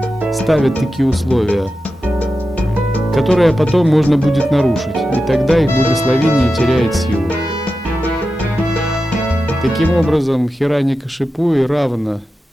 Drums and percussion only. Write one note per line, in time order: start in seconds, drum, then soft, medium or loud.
0.02 cowbell loud
0.02 high conga soft
0.02 low agogo medium
0.02 maracas medium
0.20 high conga soft
0.20 low agogo medium
0.20 maracas soft
0.39 cowbell medium
0.39 high conga loud
0.39 low timbale medium
0.39 low agogo loud
0.39 claves medium
0.39 maracas medium
0.58 cowbell medium
0.58 maracas soft
0.75 cowbell loud
0.75 high conga soft
0.75 low conga medium
0.75 low agogo loud
0.75 claves medium
0.75 maracas medium
0.94 high conga soft
0.94 low agogo medium
0.94 maracas soft
1.12 cowbell medium
1.12 high conga medium
1.12 low timbale medium
1.12 low agogo medium
1.12 maracas medium
1.30 cowbell medium
1.30 high conga medium
1.30 maracas soft
1.48 cowbell loud
1.48 high conga soft
1.48 low agogo loud
1.48 claves medium
1.48 maracas medium
1.67 high conga soft
1.67 low agogo medium
1.67 maracas soft
1.85 cowbell medium
1.85 high conga loud
1.85 low timbale medium
1.85 maracas medium
2.03 high conga soft
2.03 low agogo loud
2.03 claves medium
2.03 maracas soft
2.21 cowbell loud
2.21 high conga soft
2.21 low agogo medium
2.21 maracas medium
2.40 high conga soft
2.40 maracas soft
2.58 cowbell medium
2.58 high conga medium
2.58 low timbale medium
2.58 low agogo loud
2.58 claves medium
2.58 maracas medium
2.76 high conga medium
2.76 maracas soft
2.94 cowbell loud
2.94 high conga soft
2.94 low agogo medium
2.94 maracas medium
3.12 high conga soft
3.12 low agogo medium
3.12 maracas soft
3.30 cowbell medium
3.30 high conga loud
3.30 low timbale medium
3.30 low agogo loud
3.30 claves medium
3.30 maracas medium
3.49 cowbell medium
3.49 maracas soft
3.67 cowbell loud
3.67 high conga soft
3.67 low conga medium
3.67 low agogo loud
3.67 claves medium
3.67 maracas medium
3.85 high conga soft
3.85 low agogo medium
3.85 maracas soft
4.03 cowbell medium
4.03 high conga medium
4.03 low timbale medium
4.03 low agogo medium
4.03 maracas medium
4.22 cowbell medium
4.22 high conga medium
4.22 maracas soft
4.40 cowbell loud
4.40 high conga soft
4.40 low agogo loud
4.40 claves medium
4.40 maracas medium
4.58 high conga soft
4.58 low agogo medium
4.58 maracas soft
4.76 cowbell medium
4.76 high conga loud
4.76 high timbale medium
4.76 maracas medium
4.94 high conga soft
4.94 high timbale loud
4.94 low agogo loud
4.94 claves medium
4.94 maracas soft
5.12 cowbell loud
5.12 high conga soft
5.12 high timbale loud
5.12 low agogo medium
5.12 maracas medium
5.31 high conga soft
5.31 low timbale medium
5.31 maracas soft
5.49 cowbell medium
5.49 high conga medium
5.49 low timbale medium
5.49 low agogo loud
5.49 claves medium
5.49 maracas medium
5.67 high conga medium
5.67 low timbale medium
5.67 maracas soft
5.84 cowbell loud
5.84 low agogo medium
5.84 maracas medium
6.03 high conga soft
6.03 low agogo medium
6.03 maracas soft
6.21 cowbell medium
6.21 high conga loud
6.21 low timbale medium
6.21 low agogo loud
6.21 claves medium
6.21 maracas medium
6.40 cowbell medium
6.40 maracas soft
6.58 cowbell loud
6.58 high conga soft
6.58 low conga medium
6.58 low agogo loud
6.58 claves medium
6.58 maracas medium
6.76 high conga soft
6.76 low conga medium
6.76 low agogo medium
6.76 maracas soft
6.94 cowbell medium
6.94 high conga medium
6.94 low timbale medium
6.94 low agogo medium
6.94 maracas medium
7.12 cowbell medium
7.12 high conga medium
7.12 maracas soft
7.30 cowbell loud
7.30 low agogo loud
7.30 claves medium
7.30 maracas medium
7.48 high conga soft
7.48 low agogo medium
7.48 maracas soft
7.67 cowbell medium
7.67 high conga medium
7.67 low timbale medium
7.67 maracas medium
7.85 high conga soft
7.85 low agogo loud
7.85 claves medium
7.85 maracas soft
8.03 cowbell loud
8.03 high conga soft
8.03 low agogo medium
8.03 maracas medium
8.22 high conga soft
8.22 maracas soft
8.39 cowbell medium
8.39 high conga medium
8.39 low timbale loud
8.39 low agogo loud
8.39 claves medium
8.39 maracas medium
8.58 high conga loud
8.58 maracas soft
8.76 cowbell loud
8.76 high conga soft
8.76 low agogo loud
8.76 maracas medium
8.94 high conga soft
8.94 low agogo loud
8.94 maracas soft
9.12 cowbell medium
9.12 high conga loud
9.12 low timbale medium
9.12 low agogo loud
9.12 claves medium
9.12 maracas medium
9.30 cowbell medium
9.30 maracas soft
9.48 cowbell loud
9.48 high conga soft
9.48 low conga medium
9.48 low agogo loud
9.48 claves medium
9.48 maracas medium
9.66 high conga soft
9.66 low conga medium
9.66 low agogo loud
9.66 maracas soft
9.84 cowbell medium
9.84 high conga medium
9.84 low timbale medium
9.84 low agogo medium
9.84 maracas medium
10.02 cowbell medium
10.02 high conga loud
10.02 maracas soft